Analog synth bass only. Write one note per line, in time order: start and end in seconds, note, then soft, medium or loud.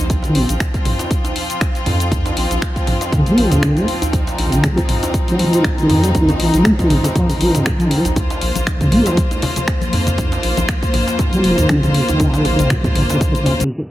0.00 0.29 A#1 medium
0.35 0.44 A#1 loud
0.49 0.56 A#1 loud
0.86 0.95 A#1 medium
1.86 2.31 F2 loud
2.37 2.46 A#1 loud
2.51 2.58 A#1 loud
2.87 2.96 A#1 medium
3.38 3.47 A#1 loud
3.52 3.59 D#2 loud
3.77 3.84 A#1 loud
4.39 4.48 A#1 loud
4.52 4.60 A#1 loud
4.89 4.98 A#1 medium
5.90 6.34 F2 loud
6.40 6.49 A#1 loud
6.54 6.61 A#1 loud
6.91 7.00 A#1 medium
7.41 7.50 A#1 medium
8.05 8.13 A#1 medium
8.42 8.51 A#1 loud
8.56 8.63 A#1 loud
8.92 9.01 A#1 medium
9.93 10.37 F2 loud
10.44 10.53 A#1 loud
10.57 10.65 A#1 loud
10.94 11.03 A#1 medium
11.44 11.54 F1 loud
11.58 11.66 D#2 medium
11.84 11.91 A#1 loud
12.45 12.54 A#1 loud
12.59 12.67 A#1 loud
12.96 13.05 A#1 medium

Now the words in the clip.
كم؟ كثيرة ولا لا؟ يعني تأخذ الاحتمالات اللي كان ممكن تصاب فيها بحادث كثيرة كم مرة مثلا طلع عليك واحد في خط السكات